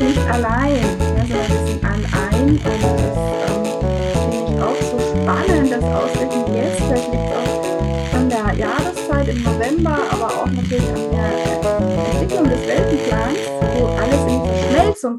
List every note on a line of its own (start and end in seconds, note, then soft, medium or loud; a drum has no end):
0.00 0.06 C#4 medium
0.00 0.06 E4 medium
0.00 0.06 G#4 medium
0.15 0.42 E2 medium
0.15 0.40 C#4 medium
0.15 0.40 E4 medium
0.15 0.40 B4 medium
0.15 high conga medium
0.15 short guiro medium
0.33 short guiro medium
0.49 0.89 A1 loud
0.49 high conga soft
0.49 long guiro medium
0.83 0.89 C#4 medium
0.83 0.89 E4 medium
0.83 0.89 A4 medium
0.83 high conga loud
0.83 short guiro medium
1.00 1.15 E2 medium
1.00 1.11 C#4 medium
1.00 1.11 E4 medium
1.00 1.11 A4 medium
1.00 short guiro medium
1.15 1.42 A1 medium
1.15 high conga soft
1.15 low conga medium
1.15 long guiro medium
1.33 1.39 C#4 medium
1.33 1.39 E4 medium
1.33 1.39 G#4 medium
1.48 1.75 E2 medium
1.48 1.73 C#4 medium
1.48 1.73 E4 medium
1.48 1.73 A4 medium
1.48 high conga medium
1.48 short guiro medium
1.66 short guiro medium
1.82 2.22 A1 loud
1.82 high conga soft
1.82 long guiro medium
2.15 2.21 C#4 medium
2.15 2.21 E4 medium
2.15 2.22 G#4 medium
2.15 high conga medium
2.15 short guiro medium
2.32 2.48 E2 loud
2.32 2.44 C#4 medium
2.32 2.44 E4 medium
2.32 2.44 A4 medium
2.32 high conga medium
2.32 short guiro medium
2.48 2.75 A1 medium
2.48 high conga soft
2.48 low conga medium
2.48 long guiro medium
2.65 2.71 C#4 medium
2.65 2.71 E4 medium
2.65 2.71 A4 medium
2.65 2.81 A5 medium
2.65 high conga medium
2.81 3.08 E2 medium
2.81 3.13 C#3 medium
2.81 3.05 C#4 medium
2.81 3.06 E4 medium
2.81 3.06 A4 medium
2.81 2.98 F#5 medium
2.81 low conga medium
2.81 short guiro medium
2.98 3.14 E5 medium
2.98 low conga medium
2.98 short guiro medium
3.15 3.28 A1 medium
3.15 3.46 E3 medium
3.15 high conga soft
3.15 long guiro medium
3.31 3.37 C#4 medium
3.31 3.37 E4 medium
3.31 3.37 A4 medium
3.48 3.79 E3 medium
3.48 3.54 C#4 medium
3.48 3.54 E4 medium
3.48 3.54 A4 medium
3.48 high conga medium
3.48 short guiro medium
3.64 3.82 C#4 medium
3.64 3.82 E4 medium
3.64 3.83 A4 medium
3.64 short guiro medium
3.81 4.08 C#2 medium
3.81 3.98 F#3 medium
3.81 high conga soft
3.81 long guiro medium
3.99 4.14 F#3 medium
4.14 4.28 E2 medium
4.14 4.51 E3 medium
4.14 4.32 C#4 medium
4.14 4.32 E4 medium
4.14 4.32 A4 medium
4.14 high conga medium
4.14 short guiro medium
4.32 short guiro medium
4.48 4.61 D2 medium
4.48 5.48 D3 medium
4.48 high conga soft
4.48 long guiro medium
4.64 4.70 D4 medium
4.64 4.71 F#4 medium
4.64 4.71 A4 medium
4.81 4.87 D4 medium
4.81 4.87 F#4 medium
4.81 4.87 A4 medium
4.81 high conga medium
4.81 short guiro medium
4.97 5.15 D4 medium
4.97 5.15 F#4 medium
4.97 5.15 A4 medium
4.97 high conga medium
4.97 short guiro medium
5.14 5.41 F#2 medium
5.14 high conga soft
5.14 long guiro medium
5.47 5.61 D2 medium
5.47 5.79 D3 medium
5.47 5.65 D4 medium
5.47 5.65 F#4 medium
5.47 5.65 A4 medium
5.47 high conga medium
5.47 short guiro medium
5.65 short guiro medium
5.81 5.94 E2 loud
5.81 6.12 E3 medium
5.81 high conga soft
5.81 long guiro medium
5.97 6.03 B3 medium
5.97 6.03 E4 medium
5.97 6.04 G#4 medium
6.13 6.50 E3 medium
6.13 6.19 B3 medium
6.13 6.19 E4 medium
6.13 6.20 G#4 medium
6.13 high conga medium
6.13 short guiro medium
6.30 6.48 B3 medium
6.30 6.48 E4 medium
6.30 6.48 G#4 medium
6.30 short guiro medium
6.46 6.73 G#2 medium
6.46 6.80 F#3 medium
6.46 high conga soft
6.46 long guiro medium
6.79 6.93 B1 medium
6.79 7.11 E3 medium
6.79 6.98 B3 medium
6.79 6.98 E4 medium
6.79 6.98 G#4 medium
6.79 high conga medium
6.79 short guiro medium
6.96 short guiro medium
7.13 7.26 A1 medium
7.13 8.26 E3 medium
7.13 high conga soft
7.13 long guiro medium
7.30 7.36 C#4 medium
7.30 7.36 E4 medium
7.30 7.37 A4 medium
7.46 7.52 C#4 medium
7.46 7.53 E4 medium
7.46 7.53 A4 medium
7.46 high conga medium
7.46 short guiro medium
7.63 7.81 C#4 medium
7.63 7.81 E4 medium
7.63 7.81 F#4 medium
7.63 short guiro medium
7.79 8.07 C#2 medium
7.79 high conga soft
7.79 long guiro medium
8.12 8.26 E2 medium
8.12 8.31 C#4 medium
8.12 8.31 E4 medium
8.12 8.31 A4 medium
8.12 high conga medium
8.12 short guiro medium
8.30 short guiro medium
8.45 8.59 A1 medium
8.45 high conga soft
8.45 long guiro medium
8.63 8.69 C#4 medium
8.63 8.69 E4 medium
8.63 8.69 F#4 medium
8.79 8.86 C#4 medium
8.79 8.86 E4 medium
8.79 8.86 A4 medium
8.79 high conga medium
8.79 short guiro medium
8.96 9.14 C#4 medium
8.96 9.14 E4 medium
8.96 9.14 A4 medium
8.96 short guiro medium
9.12 9.39 C#2 medium
9.12 high conga soft
9.12 long guiro medium
9.45 9.59 E2 medium
9.45 9.64 C#4 medium
9.45 9.64 E4 medium
9.45 9.64 A4 medium
9.45 high conga medium
9.45 short guiro medium
9.63 short guiro medium
9.78 9.92 D2 medium
9.78 high conga soft
9.78 long guiro medium
9.96 10.02 D4 medium
9.96 10.02 F#4 medium
9.96 10.02 A4 medium
10.12 10.19 D4 medium
10.12 10.19 F#4 medium
10.12 10.19 G#4 medium
10.12 high conga medium
10.12 short guiro medium
10.29 10.47 D4 medium
10.29 10.47 F#4 medium
10.29 10.47 B4 medium
10.29 short guiro medium
10.46 10.72 F#2 medium
10.46 high conga soft
10.46 long guiro medium
10.63 high conga medium
10.78 10.92 A1 medium
10.78 10.96 D4 medium
10.78 10.97 F#4 medium
10.78 10.97 B4 medium
10.78 high conga medium
10.78 short guiro medium
10.83 11.16 D3 medium
10.96 short guiro medium
11.12 11.25 E2 loud
11.12 11.63 E3 medium
11.12 high conga soft
11.12 long guiro medium
11.28 11.35 B3 medium
11.28 11.35 E4 medium
11.28 11.35 G#4 medium
11.45 11.51 B3 medium
11.45 11.51 E4 medium
11.45 11.52 G#4 medium
11.45 high conga medium
11.45 short guiro medium
11.62 11.79 G#3 loud
11.62 11.80 B3 medium
11.62 11.80 E4 medium
11.62 11.80 G#4 medium
11.62 high conga medium
11.62 short guiro medium
11.79 12.06 G#2 medium
11.79 11.95 F#3 medium
11.79 high conga soft
11.79 long guiro medium
11.95 12.12 E3 medium
11.95 high conga medium
12.11 12.26 B1 medium
12.11 12.21 C#3 medium
12.11 12.29 B3 medium
12.11 12.30 E4 medium
12.11 12.30 F#4 medium
12.11 high conga medium
12.11 short guiro medium
12.29 12.45 B2 medium
12.29 short guiro medium
12.44 12.58 A1 medium
12.44 13.42 A2 medium
12.44 12.56 C#4 medium
12.44 12.56 E4 medium
12.44 12.56 A4 medium
12.44 high conga medium
12.44 long guiro medium
12.77 12.91 A1 medium
12.77 12.88 C#4 medium
12.77 12.89 E4 medium
12.77 12.89 A4 medium
12.77 high conga medium
12.77 long guiro medium
13.11 13.24 A1 medium
13.11 13.23 C#4 medium
13.11 13.23 E4 medium
13.11 13.23 A4 medium
13.11 high conga medium
13.11 long guiro loud
13.46 13.81 C#3 medium
13.61 13.74 A1 medium
13.61 13.73 C#4 medium
13.61 13.73 E4 medium
13.61 13.72 A4 medium
13.61 high conga medium
13.61 long guiro medium
13.79 14.06 A1 medium
13.79 14.12 E3 medium
13.79 high conga soft
13.79 long guiro medium
14.11 14.38 E2 medium
14.11 14.47 E3 medium
14.11 14.29 C#4 medium
14.11 14.29 E4 medium
14.11 14.29 A4 medium
14.11 high conga medium
14.11 short guiro medium
14.28 high conga medium
14.28 short guiro medium
14.44 14.71 E2 medium
14.44 14.81 F#3 medium
14.44 high conga soft
14.44 long guiro medium
14.61 14.67 C#4 medium
14.61 14.68 E4 medium
14.61 14.68 A4 medium
14.78 14.95 E2 medium
14.78 14.95 E3 medium
14.78 14.84 C#4 medium
14.78 14.84 E4 medium
14.78 14.84 A4 medium
14.78 high conga medium
14.78 short guiro medium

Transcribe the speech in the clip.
nicht allein, ja, sondern wir sind allein und das ähm, finde ich auch so spannend, dass ausgerechnet jetzt, vielleicht liegt es auch an der Jahreszeit im November, aber auch natürlich an der äh, Entwicklung des Weltenplans, wo alles in die Verschmelzung